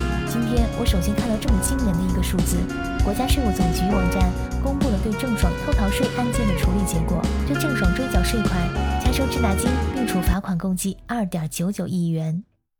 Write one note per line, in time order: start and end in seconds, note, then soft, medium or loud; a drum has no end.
0.00 0.19 B1 loud
0.00 6.59 C#3 medium
0.00 1.44 F3 medium
0.00 1.44 G#3 medium
0.00 1.44 B3 medium
0.00 1.44 C#4 medium
0.00 0.29 F4 loud
0.00 1.44 F4 medium
0.00 1.45 A#4 medium
0.00 0.27 F5 medium
0.12 closed hi-hat medium
0.27 0.60 D#4 medium
0.27 0.57 D#5 medium
0.27 closed hi-hat medium
0.42 closed hi-hat medium
0.57 1.49 C#4 medium
0.57 1.48 C#5 medium
0.57 kick loud
0.57 closed hi-hat medium
0.72 closed hi-hat soft
0.87 1.10 C#2 medium
0.87 kick loud
0.87 closed hi-hat medium
1.03 closed hi-hat medium
1.18 snare loud
1.18 tambourine medium
1.33 closed hi-hat soft
1.47 1.94 B1 loud
1.47 3.86 F#3 medium
1.47 6.59 F#3 medium
1.47 3.86 B3 medium
1.47 6.59 B3 medium
1.47 6.59 C#4 medium
1.47 3.87 C#4 medium
1.47 3.87 B4 medium
1.47 kick loud
1.47 open hi-hat medium
1.64 closed hi-hat medium
1.79 closed hi-hat medium
1.94 closed hi-hat medium
2.09 2.31 B1 loud
2.09 closed hi-hat medium
2.24 closed hi-hat medium
2.39 2.62 B1 loud
2.39 snare loud
2.39 tambourine medium
2.54 closed hi-hat medium
2.69 3.01 F4 medium
2.69 2.97 F5 medium
2.69 closed hi-hat medium
2.84 closed hi-hat medium
2.99 3.93 F#4 medium
2.99 3.90 F#5 medium
2.99 kick medium
2.99 closed hi-hat medium
3.15 closed hi-hat medium
3.30 3.53 C#2 medium
3.30 kick loud
3.30 closed hi-hat medium
3.45 closed hi-hat medium
3.60 3.83 A#1 medium
3.60 snare loud
3.60 tambourine medium
3.75 closed hi-hat soft
3.90 4.13 A#1 medium
3.90 6.29 F#3 medium
3.90 6.29 B3 medium
3.90 6.29 C#4 medium
3.90 6.29 F#4 medium
3.90 4.21 A#4 loud
3.90 6.30 C#5 medium
3.90 4.21 A#5 medium
3.90 open hi-hat medium
4.06 closed hi-hat medium
4.21 4.43 B1 loud
4.21 kick loud
4.21 closed hi-hat medium
4.36 closed hi-hat medium
4.51 4.74 B1 loud
4.51 closed hi-hat medium
4.66 closed hi-hat medium
4.81 5.04 B1 loud
4.81 snare loud
4.81 tambourine medium
4.97 closed hi-hat medium
5.12 5.44 A#4 medium
5.12 5.40 A#5 medium
5.12 closed hi-hat medium
5.27 closed hi-hat medium
5.42 6.33 B4 loud
5.42 6.33 B5 medium
5.42 kick loud
5.42 closed hi-hat medium
5.58 closed hi-hat soft
5.72 5.95 A#1 medium
5.72 kick loud
5.72 closed hi-hat medium
5.88 closed hi-hat medium
6.03 snare loud
6.03 tambourine medium
6.18 closed hi-hat soft
6.33 6.56 G#1 medium
6.33 6.62 C#5 loud
6.33 6.61 C#6 medium
6.33 open hi-hat medium
6.48 closed hi-hat medium
6.62 6.86 A#1 loud
6.62 10.34 C#3 medium
6.62 8.71 G#3 medium
6.62 9.03 G#3 medium
6.62 8.71 A#3 medium
6.62 10.34 A#3 medium
6.62 8.71 C#4 medium
6.62 8.72 F4 medium
6.62 9.03 G#4 medium
6.62 8.72 G#4 medium
6.62 kick loud
6.62 closed hi-hat loud
6.79 closed hi-hat medium
6.93 7.16 A#1 medium
6.93 closed hi-hat medium
7.09 closed hi-hat medium
7.24 7.46 C#2 loud
7.24 snare loud
7.24 tambourine medium
7.39 closed hi-hat medium
7.54 8.77 F4 loud
7.54 8.72 F5 medium
7.54 closed hi-hat medium
7.69 closed hi-hat medium
7.84 kick medium
7.84 closed hi-hat medium
8.00 closed hi-hat soft
8.15 8.37 A#1 loud
8.15 kick loud
8.15 closed hi-hat medium
8.30 closed hi-hat medium
8.45 8.68 G#1 loud
8.45 snare loud
8.45 tambourine medium
8.60 closed hi-hat soft
8.75 8.98 C#2 medium
8.75 9.05 G#3 medium
8.75 9.04 A#3 soft
8.75 9.04 C#4 soft
8.75 9.08 F#4 loud
8.75 9.06 G#4 medium
8.75 9.06 F#5 medium
8.75 open hi-hat medium
8.90 closed hi-hat medium
9.04 9.28 D#2 loud
9.04 10.34 F#3 medium
9.04 10.34 A#3 medium
9.04 10.34 C#4 medium
9.04 10.34 D#4 medium
9.04 10.34 F#4 medium
9.04 9.66 A#4 loud
9.04 9.66 A#5 loud
9.04 kick loud
9.04 closed hi-hat medium
9.21 closed hi-hat medium
9.36 9.59 D#2 medium
9.36 closed hi-hat medium
9.51 closed hi-hat medium
9.66 9.89 D#2 medium
9.66 9.80 G#4 medium
9.66 9.80 G#5 medium
9.66 snare loud
9.66 tambourine medium
9.82 closed hi-hat medium
9.96 10.34 F#4 medium
9.96 10.34 F#5 medium
9.96 closed hi-hat medium
10.12 closed hi-hat medium
10.27 kick loud
10.27 closed hi-hat medium